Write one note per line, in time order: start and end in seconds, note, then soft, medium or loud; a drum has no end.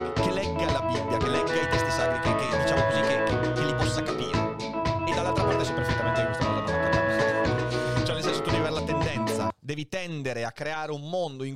0.00 0.40 C#3 medium
0.00 0.40 A4 medium
0.16 0.37 A1 medium
0.16 0.33 E3 medium
0.16 0.33 A3 medium
0.16 0.33 C#4 medium
0.16 0.28 E4 medium
0.16 0.34 A4 medium
0.16 kick medium
0.16 cross-stick medium
0.16 shekere medium
0.42 0.73 E2 medium
0.42 0.60 A3 soft
0.42 0.60 C#4 soft
0.42 0.59 A4 soft
0.42 closed hi-hat soft
0.42 shekere medium
0.56 0.67 E4 medium
0.68 0.80 E4 medium
0.68 kick medium
0.68 cross-stick medium
0.68 shekere medium
0.82 1.21 F#1 medium
0.82 0.92 E4 medium
0.94 1.12 A3 soft
0.94 1.12 C#4 medium
0.94 1.06 A4 medium
0.94 1.11 A4 medium
0.94 cross-stick medium
0.94 closed hi-hat soft
0.94 shekere medium
1.08 1.19 E4 medium
1.20 1.51 E1 medium
1.20 1.47 B2 medium
1.20 1.37 E3 medium
1.20 1.37 B3 medium
1.20 1.38 E4 medium
1.20 1.46 G#4 medium
1.20 1.38 G#4 medium
1.20 muted clean electric guitar stroke medium
1.20 kick medium
1.20 shekere medium
1.34 1.44 E4 medium
1.34 cross-stick medium
1.46 2.28 E3 medium
1.46 1.64 B3 soft
1.46 1.64 E4 soft
1.46 1.63 G#4 soft
1.46 2.28 B4 loud
1.46 closed hi-hat soft
1.46 shekere medium
1.61 1.81 E1 medium
1.72 1.84 E4 medium
1.72 kick medium
1.72 cross-stick medium
1.72 shekere medium
1.85 2.17 E1 medium
1.85 1.96 E4 medium
1.98 2.16 B3 soft
1.98 2.16 E4 soft
1.98 2.15 G#4 soft
1.98 2.10 E5 medium
1.98 closed hi-hat soft
1.98 shekere medium
2.25 2.45 A1 medium
2.25 2.41 E3 medium
2.25 2.42 A3 medium
2.25 2.55 A3 medium
2.25 2.42 C#4 medium
2.25 2.36 E4 medium
2.25 2.42 A4 medium
2.25 2.54 D#5 loud
2.25 kick medium
2.25 cross-stick medium
2.25 shekere medium
2.51 2.82 E2 medium
2.51 3.32 E3 medium
2.51 2.69 A3 soft
2.51 2.68 C#4 soft
2.51 2.67 A4 soft
2.51 3.31 C#5 loud
2.51 closed hi-hat soft
2.51 shekere medium
2.65 2.75 E4 medium
2.77 2.88 E4 medium
2.77 kick medium
2.77 cross-stick medium
2.77 shekere medium
2.90 3.31 A2 medium
2.90 3.01 E4 medium
3.03 3.20 A3 soft
3.03 3.20 C#4 soft
3.03 3.19 A4 soft
3.03 3.15 A4 medium
3.03 cross-stick medium
3.03 closed hi-hat soft
3.03 shekere medium
3.17 3.27 E4 medium
3.29 3.59 B1 medium
3.29 3.45 D#3 medium
3.29 3.56 D#3 medium
3.29 3.46 B3 medium
3.29 3.40 D#4 medium
3.29 3.46 D#4 medium
3.29 3.47 F#4 medium
3.29 3.55 B4 medium
3.29 kick medium
3.29 shekere medium
3.43 3.53 D#4 medium
3.43 cross-stick medium
3.55 4.11 D#3 medium
3.55 3.73 B3 soft
3.55 3.72 D#4 soft
3.55 3.71 F#4 soft
3.55 4.09 B4 medium
3.55 closed hi-hat soft
3.55 shekere medium
3.71 3.98 B1 medium
3.81 3.93 D#4 medium
3.81 kick medium
3.81 cross-stick medium
3.81 shekere loud
3.96 4.25 G#1 medium
3.96 4.06 D#4 medium
4.07 4.60 C#3 medium
4.07 4.25 B3 soft
4.07 4.24 D#4 soft
4.07 4.23 F#4 medium
4.07 4.59 A4 medium
4.07 4.19 D#5 medium
4.07 closed hi-hat soft
4.07 shekere medium
4.33 4.53 A1 medium
4.33 4.49 E3 medium
4.33 4.50 A3 medium
4.33 4.50 C#4 medium
4.33 4.45 E4 medium
4.33 4.50 A4 medium
4.33 kick medium
4.33 cross-stick medium
4.33 shekere medium
4.58 4.83 G#1 medium
4.58 4.76 A3 soft
4.58 4.76 C#4 soft
4.58 4.75 A4 soft
4.58 closed hi-hat soft
4.58 shekere medium
4.74 4.84 E4 medium
4.85 5.09 F#1 medium
4.85 4.96 E4 medium
4.85 kick medium
4.85 cross-stick medium
4.85 shekere medium
4.99 5.09 E4 medium
5.11 5.37 E1 medium
5.11 5.29 A3 soft
5.11 5.28 C#4 medium
5.11 5.27 A4 medium
5.11 5.22 A4 medium
5.11 cross-stick medium
5.11 closed hi-hat soft
5.11 shekere medium
5.25 5.35 E4 medium
5.36 5.68 E1 medium
5.36 5.53 E3 medium
5.36 5.54 B3 medium
5.36 5.48 E4 medium
5.36 5.54 E4 medium
5.36 5.62 G#4 medium
5.36 5.54 G#4 medium
5.36 kick medium
5.36 shekere medium
5.41 5.64 B2 medium
5.51 5.61 E4 medium
5.51 cross-stick medium
5.63 6.39 E3 medium
5.63 5.81 B3 soft
5.63 5.80 E4 soft
5.63 5.80 G#4 soft
5.63 6.39 B4 medium
5.63 closed hi-hat soft
5.63 shekere medium
5.77 5.97 E1 medium
5.89 muted clean electric guitar stroke medium
5.89 kick medium
5.89 cross-stick medium
5.89 shekere loud
6.03 6.32 E1 medium
6.03 6.13 E4 medium
6.14 6.32 B3 soft
6.14 6.32 E4 soft
6.14 6.31 G#4 soft
6.14 6.26 E5 medium
6.14 closed hi-hat soft
6.41 6.61 A1 medium
6.41 6.57 E3 medium
6.41 6.58 A3 medium
6.41 6.70 A3 medium
6.41 6.58 C#4 medium
6.41 6.53 E4 medium
6.41 6.70 D#5 medium
6.41 muted nylon-string guitar stroke medium
6.41 kick medium
6.41 cross-stick medium
6.41 shekere medium
6.67 6.97 E2 medium
6.67 7.48 E3 medium
6.67 6.84 C#4 soft
6.67 6.84 A4 medium
6.67 7.47 C#5 medium
6.67 muted nylon-string guitar stroke soft
6.67 closed hi-hat soft
6.67 shekere medium
6.80 6.91 E4 medium
6.93 7.04 E4 medium
6.93 kick medium
6.93 cross-stick medium
6.93 shekere medium
7.06 7.47 A2 medium
7.06 7.17 E4 medium
7.19 7.37 A3 soft
7.19 7.36 C#4 soft
7.19 7.35 A4 soft
7.19 7.31 A4 medium
7.19 cross-stick medium
7.19 closed hi-hat soft
7.19 shekere medium
7.32 7.43 E4 medium
7.44 7.76 B1 medium
7.44 7.62 D#3 medium
7.44 7.72 D#3 medium
7.44 7.62 B3 medium
7.44 7.56 D#4 medium
7.44 7.62 D#4 medium
7.44 7.63 F#4 medium
7.44 7.71 B4 loud
7.44 kick medium
7.44 shekere medium
7.58 7.69 D#4 medium
7.58 cross-stick medium
7.70 8.20 D#3 medium
7.70 7.89 B3 soft
7.70 7.88 D#4 soft
7.70 7.88 F#4 soft
7.70 8.20 B4 medium
7.70 closed hi-hat soft
7.70 shekere medium
7.85 8.12 B1 medium
7.96 8.09 D#4 medium
7.96 kick medium
7.96 cross-stick medium
7.96 shekere medium
8.11 8.40 G#1 medium
8.11 8.22 D#4 medium
8.23 8.73 C#3 medium
8.23 8.41 B3 soft
8.23 8.41 D#4 soft
8.23 8.39 F#4 soft
8.23 8.73 A4 medium
8.23 8.35 D#5 medium
8.23 closed hi-hat medium
8.23 shekere medium
8.49 8.69 A1 medium
8.49 8.66 E3 medium
8.49 8.66 A3 medium
8.49 8.67 C#4 medium
8.49 8.61 E4 medium
8.49 8.67 A4 medium
8.49 kick medium
8.49 cross-stick medium
8.49 shekere medium
8.75 9.06 E2 medium
8.75 8.93 C#4 soft
8.75 8.92 A4 medium
8.75 closed hi-hat soft
8.75 shekere medium
8.79 8.94 A3 soft
8.89 9.00 E4 medium
9.01 kick medium
9.01 cross-stick medium
9.01 shekere medium
9.15 9.50 A2 medium
9.15 9.26 E4 medium
9.27 9.45 A3 soft
9.27 9.44 C#4 medium
9.27 9.44 A4 medium
9.27 9.39 A4 medium
9.27 cross-stick medium
9.27 closed hi-hat soft
9.27 shekere medium
9.41 9.50 E4 medium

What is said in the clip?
che legga la Bibbia che legga i testi sacri che, che diciamo così che, che, che li possa capire e dall'altra parte so perfettamente che questa cosa non accadrà mai. cioè, nel senso, tu devi avere la tendenza, devi tendere a creare un mondo in